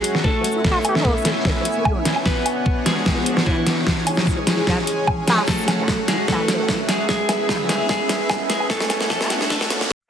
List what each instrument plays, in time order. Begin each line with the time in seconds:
Already playing: supersaw synth F#3 C#4 F#4 C#5 F#5, clean electric guitar G#3 G#4, ambient pad F#4 B4 E5 F#5
0.04 closed hi-hat
0.15 snare
0.24 clean electric guitar A3 A4, kick
0.44 closed hi-hat
0.64 supersaw synth B3 E4 E5 G#5, ambient pad C#4, kick, snare
0.85 closed hi-hat, low woodblock
0.95 snare
1.05 kick
1.25 ambient pad G#5, snare, closed hi-hat
1.45 kick, snare
1.65 closed hi-hat
1.85 kick, low woodblock
2.05 snare, closed hi-hat
2.16 low woodblock
2.25 clean electric guitar B3 B4, ambient pad B3, supersaw synth B3 D4 F#4 F#5, kick, snare
2.46 closed hi-hat, low woodblock
2.66 kick
2.75 ambient pad B4
2.86 clean electric guitar G#3 G#4, snare, closed hi-hat
2.98 ambient pad D4 F#5
3.06 kick, snare
3.26 closed hi-hat
3.37 snare
3.46 clean electric guitar E3 E4, kick
3.67 snare, closed hi-hat
3.87 supersaw synth G#3 C#4 G#4 G#5, ambient pad G#4, kick, snare
4.07 closed hi-hat, low woodblock
4.17 snare
4.27 kick
4.32 ambient pad C#5
4.47 snare, closed hi-hat
4.60 ambient pad G#5
4.67 kick, snare
4.87 closed hi-hat
5.07 kick, low woodblock
5.28 snare, closed hi-hat
5.38 low woodblock
5.48 clean electric guitar A3 A4, supersaw synth A3 F#4 F#5, ambient pad F#4, kick, snare, riser
5.68 snare, closed hi-hat, low woodblock
5.77 ambient pad A5
5.88 kick, snare
5.92 ambient pad B4
6.08 clean electric guitar G#3 G#4, snare, closed hi-hat
6.21 ambient pad E5
6.28 clean electric guitar A3 A4, kick, snare
6.48 snare, closed hi-hat
6.69 kick, snare
6.88 clean electric guitar G#3 G#4, snare, closed hi-hat
7.09 clean electric guitar G#3 G#4, supersaw synth B3 E4 G#4 E5, ambient pad C#4, kick, snare
7.29 snare, closed hi-hat, low woodblock
7.49 kick, snare
7.69 clean electric guitar G#3 G#4, snare, closed hi-hat
7.82 ambient pad G#5
7.89 clean electric guitar G#3 G#4, kick, snare
8.09 snare, closed hi-hat
8.30 kick, snare, low woodblock
8.50 clean electric guitar G#3 G#4, snare, closed hi-hat
8.60 low woodblock
8.70 clean electric guitar A3 A4, ambient pad B3, supersaw synth D4 F#4 C#5 F#5, kick, snare
8.80 snare
8.90 snare, closed hi-hat, low woodblock
9.01 snare
9.10 clean electric guitar A3 A4, kick, snare
9.17 ambient pad A4, snare
9.30 snare, closed hi-hat
9.41 ambient pad D4 F#5, snare
9.50 clean electric guitar A3 A4, kick, snare
9.61 snare
9.70 snare, closed hi-hat
9.81 snare